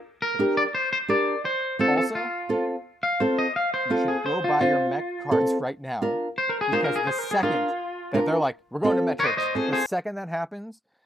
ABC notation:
X:1
M:4/4
L:1/8
Q:1/4=170
K:F
V:1 name="Clean electric guitar"
z B2 d c c d2 | c2 A A F3 z | z f c _e f c F _A | c F F4 z2 |
z4 (3c B _A (3c B A | (3c B _A F4 z2 | z4 [c_e] [ce] [_Ac] [Ac] |]
V:2 name="Nylon-string guitar"
z2 [DGB] z3 [DGB] z | z2 [CFA] z3 [CFA] z | z2 [CFA] z3 [CFA] z | z2 [CFc] z3 [CFA] z |
z2 [DFB] z3 [DFB] z | z2 [DFB] z3 [DFB] z | z2 [CFA] z3 [CFA] z |]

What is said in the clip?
prediction. Also, you should go buy your mech cards right now because the second that they're like, we're going to Metrix, the second that happens,